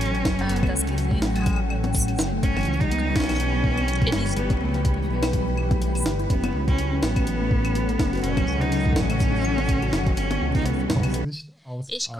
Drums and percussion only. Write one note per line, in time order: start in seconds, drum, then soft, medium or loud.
0.01 closed hi-hat medium
0.06 closed hi-hat soft
0.15 closed hi-hat soft
0.25 kick loud
0.25 snare loud
0.39 closed hi-hat soft
0.49 closed hi-hat medium
0.56 closed hi-hat medium
0.63 kick loud
0.63 high tom medium
0.63 claves medium
0.87 closed hi-hat soft
0.98 closed hi-hat medium
1.11 kick loud
1.22 snare loud
1.36 closed hi-hat medium
1.36 claves soft
1.38 claves soft
1.41 claves soft
1.43 kick loud
1.43 closed hi-hat medium
1.43 claves medium
1.46 claves medium
1.50 claves medium
1.53 claves medium
1.56 claves medium
1.70 claves medium
1.84 closed hi-hat soft
1.84 high tom medium
1.95 kick loud
1.95 closed hi-hat medium
2.08 closed hi-hat soft
2.08 claves soft
2.19 snare loud
2.43 kick loud
2.43 closed hi-hat medium
2.57 closed hi-hat soft
2.57 high tom medium
2.57 claves medium
2.59 closed hi-hat soft
2.61 closed hi-hat soft
2.63 closed hi-hat soft
2.65 closed hi-hat soft
2.81 kick loud
2.81 closed hi-hat soft
2.91 closed hi-hat medium
3.16 kick loud
3.16 snare loud
3.20 snare loud
3.24 snare medium
3.29 snare medium
3.29 closed hi-hat medium
3.29 claves medium
3.32 snare medium
3.36 snare soft
3.36 closed hi-hat medium
3.64 kick loud
3.78 closed hi-hat soft
3.78 claves medium
3.88 closed hi-hat medium
4.02 kick loud
4.02 closed hi-hat soft
4.07 closed hi-hat soft
4.12 snare loud
4.12 closed hi-hat soft
4.19 closed hi-hat soft
4.26 closed hi-hat soft
4.37 closed hi-hat medium
4.50 kick loud
4.50 closed hi-hat medium
4.50 high tom medium
4.53 high tom medium
4.57 high tom medium
4.61 high tom soft
4.65 high tom soft
4.69 high tom soft
4.74 closed hi-hat soft
4.85 kick loud
4.85 closed hi-hat medium
5.23 snare loud
5.23 closed hi-hat medium
5.23 claves medium
5.33 kick loud
5.33 closed hi-hat medium
5.57 claves medium
5.71 kick loud
5.71 closed hi-hat soft
5.71 high tom medium
5.82 closed hi-hat medium
5.95 closed hi-hat soft
5.95 claves soft
6.06 snare loud
6.19 closed hi-hat soft
6.30 kick loud
6.30 closed hi-hat medium
6.44 closed hi-hat soft
6.44 high tom medium
6.44 claves medium
6.68 kick loud
6.68 closed hi-hat soft
6.79 closed hi-hat medium
7.03 snare loud
7.16 kick loud
7.16 closed hi-hat soft
7.16 claves medium
7.27 closed hi-hat medium
7.51 kick loud
7.65 closed hi-hat soft
7.65 claves medium
7.75 closed hi-hat medium
7.89 closed hi-hat soft
7.99 kick loud
7.99 snare loud
8.13 closed hi-hat soft
8.15 closed hi-hat soft
8.17 closed hi-hat soft
8.19 closed hi-hat soft
8.22 closed hi-hat soft
8.24 closed hi-hat medium
8.37 kick loud
8.37 closed hi-hat soft
8.37 high tom loud
8.37 claves medium
8.61 closed hi-hat soft
8.72 closed hi-hat medium
8.85 kick loud
8.93 kick medium
8.93 snare loud
9.01 kick medium
9.10 closed hi-hat medium
9.10 claves medium
9.20 kick loud
9.20 closed hi-hat medium
9.45 claves medium
9.58 closed hi-hat soft
9.58 high tom medium
9.69 kick loud
9.69 closed hi-hat medium
9.82 closed hi-hat soft
9.82 claves soft
9.93 snare loud
10.06 kick loud
10.06 closed hi-hat soft
10.17 closed hi-hat medium
10.31 closed hi-hat medium
10.31 high tom loud
10.55 kick loud
10.55 closed hi-hat soft
10.66 closed hi-hat medium
10.90 kick soft
10.90 snare loud
10.93 kick medium
10.96 kick medium
11.00 kick loud
11.00 closed hi-hat medium
11.00 claves medium
11.14 closed hi-hat medium